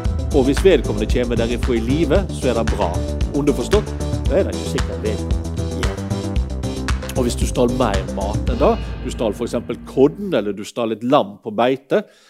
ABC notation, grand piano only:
X:1
M:4/4
L:1/8
Q:1/4=114
K:Ador
V:1 name="Grand piano"
z [A,,A,CEG]2 [A,,A,CEG]2 [A,,A,CEG] z [D,A,CEG] | z [D,DFAd]2 [D,DFAd]2 [D,DFAd] z [DFAd] | z [E,B,EGB]2 [E,B,EGB]2 [E,B,EGB] z [B,EGB] | z [C,CDGc]2 [C,CDGc]2 [C,CDGc] z [A,,CDGc] |
[A,CEG] z6 z |]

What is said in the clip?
og hvis vedkommende kommer derifra i live, så er det bra. Underforstått da er det ikke sikkert vedkommende gjør det. Og hvis du stjal mer mat enn det, du stjal f.eks. kodden eller du stjal et lam på beite